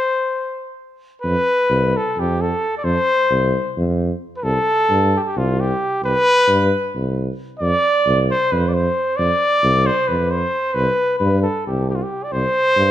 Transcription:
Already playing: trumpet C5
1.22 tuba F2, trumpet B4
1.70 tuba C2
1.97 trumpet A4
2.17 tuba F2, trumpet G4
2.41 trumpet A4
2.78 trumpet D5
2.84 tuba F2, trumpet C5
3.31 tuba C2
3.77 tuba F2
4.37 trumpet B4
4.43 tuba C2, trumpet A4
4.90 tuba G2
5.16 trumpet G4 A4
5.27 trumpet G4
5.36 tuba C2, trumpet F4
5.60 trumpet G4
6.02 tuba C2, trumpet B4
6.48 tuba G2
6.95 tuba C2
7.59 tuba F2, trumpet D5
8.06 tuba C2
8.31 trumpet C5
8.52 tuba F2, trumpet B4
8.69 trumpet D5
8.74 trumpet C5
9.17 tuba F2, trumpet D5
9.64 tuba C2
9.86 trumpet C5
10.08 tuba F2, trumpet B4
10.31 trumpet C5
10.74 tuba C2, trumpet B4
11.19 tuba G2, trumpet B4
11.43 trumpet A4
11.67 tuba C2, trumpet G4
11.90 trumpet G4
11.95 trumpet F4
12.03 trumpet G4
12.24 trumpet D5
12.32 tuba C2, trumpet C5
12.77 tuba G2

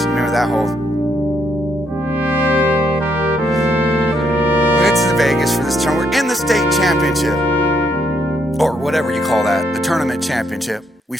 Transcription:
Already playing: bass trombone A#1, euphonium G3, french horn D4, trumpet G4, cornet A#4
0.37 euphonium G3, french horn D4, trumpet D4, cornet G4
1.13 bass trombone D2
1.88 bass trombone D#2, euphonium G3, french horn C4, trumpet G4, cornet C5
2.63 french horn A#3
3.00 trumpet G4, cornet A#4
3.37 bass trombone D#2, euphonium F3, french horn A3, trumpet A4, cornet C5
4.13 bass trombone D2, euphonium F3, french horn A#3, trumpet A#4, cornet D5
4.89 bass trombone A#1
5.25 trumpet D#4, cornet G4
5.62 bass trombone C2, euphonium F3, french horn D#4, trumpet F4, cornet A4
6.39 bass trombone D2, euphonium F3, french horn D4, trumpet F4, cornet A#4
7.14 euphonium F3, french horn D4, trumpet F4, cornet A#4
7.90 bass trombone D#2, euphonium G3, french horn C4
8.68 bass trombone F2, euphonium A3, french horn C4, trumpet A4, cornet C5

